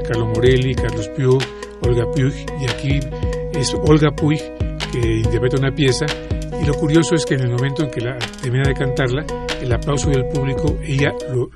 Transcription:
Already playing: G#1 B3 B4
0.14 B1 B3 B4, closed hi-hat
0.25 G#1
0.35 G1, closed hi-hat
0.46 G#1 C#4 C#5, kick, closed hi-hat
0.51 closed hi-hat
0.56 closed hi-hat
0.62 closed hi-hat
0.67 D#2
0.77 G#1 B3 B4, kick, cross-stick, closed hi-hat
0.89 closed hi-hat
0.98 D#4 D#5
1.20 D#4 D#5
1.31 closed hi-hat
1.41 G#3 G#4, clap, closed hi-hat
1.63 cross-stick, closed hi-hat
1.83 G#1 B3 B4, kick, closed hi-hat
2.16 C#4 C#5, closed hi-hat
2.48 B3 B4, cross-stick, closed hi-hat
2.69 D#4 D#5, clap, closed hi-hat
2.90 G#1 D#4 D#5, kick
3.02 closed hi-hat
3.11 B3 B4
3.23 G#1, kick
3.33 cross-stick, closed hi-hat
3.54 B3 B4, closed hi-hat
3.75 G#1
3.87 G#1 C#4 C#5, kick, closed hi-hat
4.18 G#2 B3 B4, cross-stick, closed hi-hat
4.39 D#4 D#5, closed hi-hat
4.60 G#1 D#4 D#5, kick
4.81 G#3 G#4, clap, closed hi-hat
4.93 closed hi-hat
5.03 G#1, kick, cross-stick, closed hi-hat
5.24 G#1 B3 B4, kick, closed hi-hat
5.57 C#4 C#5, closed hi-hat
5.88 B3 B4, cross-stick, closed hi-hat
6.09 D#4 D#5, clap, closed hi-hat
6.31 G#1 D#4 D#5, kick
6.42 closed hi-hat
6.52 G1 B3 B4
6.63 G#1, kick
6.73 cross-stick, closed hi-hat
6.94 B3 B4, closed hi-hat
7.27 C#4 C#5, closed hi-hat
7.58 B3 B4, cross-stick, closed hi-hat
7.79 D#4 D#5, closed hi-hat
8.01 D#4 D#5
8.22 G#3 G#4, clap, closed hi-hat
8.28 closed hi-hat
8.33 closed hi-hat
8.38 closed hi-hat
8.43 cross-stick, closed hi-hat
8.64 G#1 B3 B4, kick, closed hi-hat
8.97 C#4 C#5, closed hi-hat
9.29 B3 B4, cross-stick, closed hi-hat
9.50 D#4 D#5, clap, closed hi-hat
9.71 G#1 D#4 D#5, kick
9.82 closed hi-hat
9.92 B3 B4
10.04 G#1, kick
10.14 cross-stick, closed hi-hat
10.35 B3 B4, closed hi-hat
10.56 G#1
10.67 G#1 C#4 C#5, kick, closed hi-hat
10.99 G#2 B3 B4, cross-stick, closed hi-hat
11.20 D#4 D#5, closed hi-hat

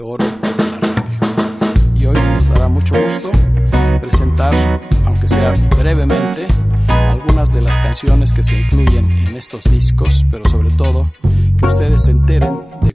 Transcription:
0.19 snare
0.43 snare
0.59 snare
0.82 snare
0.97 mid tom
1.22 snare
1.37 snare
1.61 snare
1.76 A#1, kick, closed hi-hat, low conga
1.99 closed hi-hat
2.15 F3 A#3 C#4 F4 A#4, closed hi-hat, low conga
2.39 C#2, closed hi-hat
2.55 F2, kick, cross-stick, closed hi-hat
2.79 closed hi-hat
2.93 F3 A#3 C#4 F4 A#4, closed hi-hat, high conga
3.18 closed hi-hat
3.33 B1, kick, closed hi-hat, high conga, low conga
3.57 muted clean electric guitar stroke
3.72 C#2 F#3 B3 D#4 F#4 B4, closed hi-hat, low conga
4.13 D#2, kick, cross-stick, closed hi-hat
4.37 closed hi-hat
4.51 F#3 B3 D#4 F#4 B4, closed hi-hat, high conga
4.91 F#1, kick, closed hi-hat, low conga
5.15 closed hi-hat
5.31 F#3 A#3 C#4 F#4 A#4, closed hi-hat, low conga
5.55 A#1, closed hi-hat
5.71 C#2, kick, cross-stick, closed hi-hat
5.95 closed hi-hat
6.10 F#3 A#3 C#4 F#4 A#4, closed hi-hat, high conga
6.33 closed hi-hat
6.49 G#1, kick, closed hi-hat, high conga, low conga
6.74 muted clean electric guitar stroke
6.88 A#1 G#3 B3 D#4 G#4 B4, closed hi-hat, low conga
7.28 B1, kick, cross-stick, closed hi-hat
7.52 closed hi-hat
7.67 G#3 B3 D#4 G#4 B4, closed hi-hat, high conga
7.91 B3 D#4 G#4 B4
8.07 A#1, kick, closed hi-hat, low conga
8.31 closed hi-hat
8.47 F3 A#3 C#4 F4 A#4, closed hi-hat, low conga
8.70 C#2, closed hi-hat
8.87 kick, cross-stick, closed hi-hat
9.10 closed hi-hat
9.25 A#3 C#4 F4 A#4, closed hi-hat, high conga
9.50 closed hi-hat
9.65 B1, kick, closed hi-hat, high conga, low conga
10.05 C#2 B3 D#4 F#4 B4, closed hi-hat, low conga
10.45 D#2, kick, cross-stick, closed hi-hat
10.69 closed hi-hat
10.84 B3 D#4 F#4 B4, closed hi-hat, high conga
11.24 F#1, low conga
11.63 A#3 C#4 F#4 A#4, low conga
11.88 A#1
12.04 C#2
12.41 A#3 C#4 F#4 A#4, high conga
12.82 G#1, high conga, low conga

